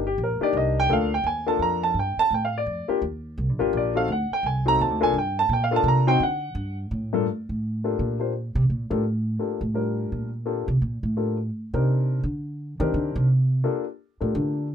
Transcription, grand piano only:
0.07 G4
0.23 A#4
0.41 A#3 D4 D#4 G4 D5
0.57 D#5
0.80 G5
0.89 A#3 D4 F4 A4 F5
1.14 G5
1.27 G#5
1.46 A#3 D4 F4 A4 A5
1.62 A#5
1.83 A5
1.99 G5
2.19 A5
2.34 G5
2.45 F5
2.58 D5
2.88 A#3 D4 F4 G4
3.59 A#3 D4 F4 G4
3.77 D5
3.95 C4 D#4 F#4 A4 F5
4.12 F#5
4.33 G5
4.46 G#5
4.65 C4 D#4 F#4 A4 A#5
4.81 A5
5.01 A#3 D4 F4 A4 G#5
5.18 G5
5.39 A5
5.53 G5
5.64 F5
5.71 A#3 D4 F4 A4
5.76 A5
5.88 A#5
6.07 C4 D#4 F#4 C5 G5
6.23 F#5
7.13 G2 A#3 D4 F4 A4
7.84 A#3 D4 F4 G4 A4
8.20 A#3 D4 F4 G4 C5
8.90 A#3 D4 F4 G4 A4
9.39 A#3 D4 F4 G4 A4
9.74 G3 D4 F4 G4 A#4
10.46 A#3 D4 F4 G4 A4
11.17 A#3 D4 F4 G4 A4
11.73 C4 D4 D#4 G4 A#4
12.80 C4 D4 D#4 G4 A#4
13.64 A#3 D4 F4 G4 A4
14.20 A#3 D4 F4 G4 A4

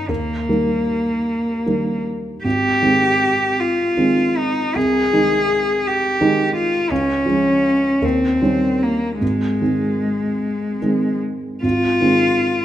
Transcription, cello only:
Already playing: D#4
0.09 A#3
2.44 G4
3.59 F4
4.37 D#4
4.76 G#4
5.87 G4
6.55 F4
6.90 C#4
8.04 C4
8.83 A#3
9.22 G#3
11.63 F4

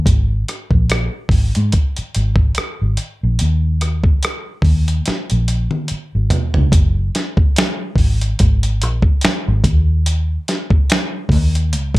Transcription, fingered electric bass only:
0.07 G#1
0.72 A#1
1.30 G#1
1.57 G#2
1.98 muted fingered electric bass stroke
2.16 G#1
2.58 muted fingered electric bass stroke
2.82 G#1
3.23 A#1
3.41 D#2
4.63 D#2
5.08 muted fingered electric bass stroke
5.32 A#1
5.91 muted fingered electric bass stroke
6.15 G#1
6.57 C#2
6.73 F#1
7.97 G#1
8.41 G#1
8.83 A#1
9.24 muted fingered electric bass stroke
9.48 G#1
9.65 D#2
11.30 D#2
11.75 C#2

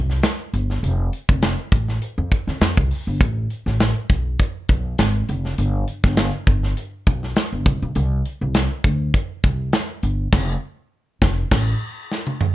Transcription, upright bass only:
Already playing: C2
0.53 G1
0.83 F1
1.29 F1
1.72 A1
2.18 F2
2.47 F2
2.61 F2
2.77 C2
3.07 G1
3.21 A1
3.66 A1
4.10 B1
4.69 B1
4.99 G#1
5.29 F1
5.58 G1
6.04 G1
6.47 G1
7.07 B1
7.53 G1
7.66 C2
7.82 B1
7.96 C2
8.41 C2
8.84 D2
9.44 C2
10.03 G1
10.33 F1
11.22 F1
11.51 A1

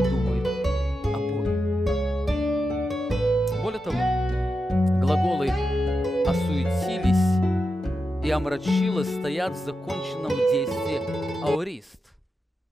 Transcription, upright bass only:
Already playing: C2
0.64 C#2
1.04 G#2
1.45 F2
1.86 C#2
2.28 D2
3.10 A1
3.91 B1
4.70 F#2
5.48 C#2
6.26 F2
7.04 F#2
7.85 C#2

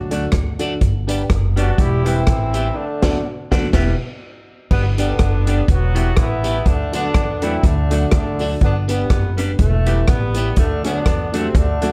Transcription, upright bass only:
Already playing: D2
0.33 D2
0.81 G1
1.30 F#1
1.78 E1
2.28 A1
3.03 D2
3.52 D2
3.74 E1
4.71 G1
5.20 F#1
5.69 E1
6.17 A1
6.66 D2
7.15 E2
7.64 D2
8.12 D2
8.62 G1
9.10 F#1
9.59 E1
10.08 A1
10.57 D2
11.06 E2
11.55 D2

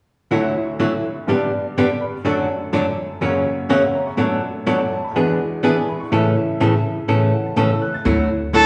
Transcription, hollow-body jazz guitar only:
0.31 D3 F#3 A3 E4 F#4
0.80 D3 F#3 A3 E4 F#4
1.28 G2 D3 G3 B3 D4 G4
1.78 G2 D3 G3 B3 D4 G4
2.25 F#2 D3 F#3 A3 D4 F#4
2.73 F#2 D3 F#3 A3 D4 F#4
3.21 F#2 C#3 F#3 A#3 C#4 F#4
3.69 F#2 C#3 F#3 A#3 C#4 F#4
4.17 F#2 B2 F#3 A3 D4 F#4
4.67 F#2 B2 F#3 A3 D4 F#4
5.16 E3 B3 D4 G#4
5.63 E3 B3 D4 G#4
6.12 A2 C#3 E3 A3 C#4 A4
6.60 A2 C#3 E3 A3 C#4 A4
7.08 A2 C#3 E3 A3 C#4 A4
7.57 A2 C#3 E3 A3 C#4 A4
8.05 D3 F#3 A3 E4 F#4
8.53 D3 F#3 A3 E4 F#4

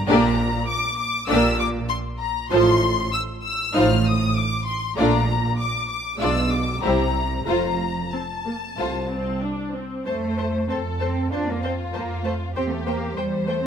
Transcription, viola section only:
0.09 A#3 D4
1.29 A#3 D4
2.51 F3 F4
3.74 F3 D#4
4.97 A3 D4
6.21 G#3 D4
6.83 G3 E4
7.46 A3 F4
8.13 C4
8.45 A#3
8.78 A3
9.10 C4
9.41 D4
9.74 C4
10.06 C5
10.37 C5
10.69 C5
11.00 C5
11.32 C5
11.63 C5
11.94 C5
12.25 C5
12.56 C5
12.86 C5
13.17 C5
13.47 C5

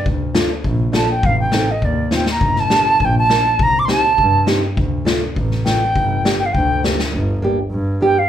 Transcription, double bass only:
0.06 D2
0.64 A#1
1.23 A1
1.82 D#2
2.41 G1
3.00 A#1
3.59 C2
4.18 G2
4.77 D2
5.36 A1
5.96 G1
6.54 D2
7.12 G1
7.71 G2

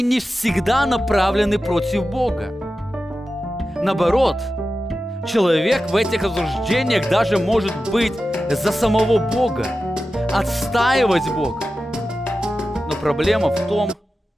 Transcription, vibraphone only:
0.65 F5
1.14 D5
1.64 C5
1.95 B4
2.29 A4
3.27 F5
3.76 D5
4.09 G5
4.25 E5
5.40 C5
5.57 C5
5.73 D5
5.90 E5
6.22 F5
6.39 G5
6.54 E5
6.71 F5
6.86 D5
7.04 C#5
7.37 A4
8.02 A#4
8.19 C5
8.51 D5
8.84 E5
9.16 F5
9.64 F#5
10.14 D5
10.64 F5
10.79 F5
10.96 G5
11.12 A5
11.45 A#5
11.95 F5
12.10 F5
12.26 G5
12.41 G#5
12.74 A#5
13.24 C#5
13.40 C#5
13.56 D5
13.73 E5

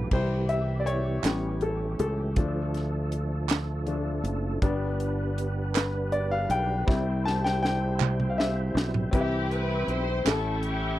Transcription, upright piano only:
Already playing: G2 F4 G4 A4 B4
0.12 C3 G3 E4 C5
0.49 E5
0.80 D5
0.86 C#5
1.24 G3 B3 C#4
1.62 A4
2.00 A4
2.37 F3 A3 D4
3.87 F3 A3 D4
4.62 G3 B3 D4
5.75 B4
6.12 D5
6.31 F5
6.51 G5
6.87 G3 C4 E4
7.25 A5
7.44 G5
7.63 G5
8.30 F5
8.38 E5
9.11 E3 C4 E4 G4 B4
9.21 E5
10.25 A2 C#4 E4 G4 A4

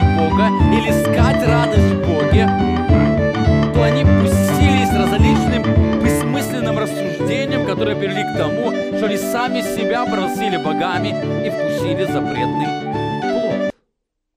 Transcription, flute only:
0.00 G5
0.30 B5
0.60 A5
0.87 D5
1.17 E5
1.46 E5
1.75 D5
1.88 D5
1.93 C#5
2.05 D5
2.33 G5
2.62 F#5
2.77 G5
2.90 E5
3.19 D5
3.34 F#5
3.46 E5
3.76 D5
4.05 D5
4.24 C#5
4.34 D5
4.52 F#5
4.63 G5
4.91 F#5
5.07 G5
5.20 A5
5.37 F#5
5.48 E5
5.66 D5
5.77 E5
5.83 D5
5.97 C#5
6.03 D5
6.32 F#5
6.40 E5
6.60 D5
6.68 D5
6.88 E5
6.97 D5
7.19 B4
7.27 C#5
7.48 D5
7.64 B4
7.76 C#5
7.94 D5
8.06 E5
8.15 F#5
8.36 D5
8.65 E5
8.74 D5
8.92 D5
9.02 E5
9.09 D5
9.23 E5
9.38 F#5
9.50 E5
9.66 D5
9.78 D5
9.96 E5
10.05 F#5
10.22 G5
10.36 G5
10.51 F#5
10.64 G5
10.90 F#5 G5
10.99 E5
11.04 E5
11.10 E5
11.20 D5
11.28 D5
11.49 E5
11.58 D5
11.78 B4
11.87 C#5
11.96 D5
12.08 F#5
12.23 F#5
12.35 A5
12.53 A5
12.63 F#5
12.86 G5
12.94 A5
13.21 F#5
13.30 E5
13.52 D5
13.59 D5

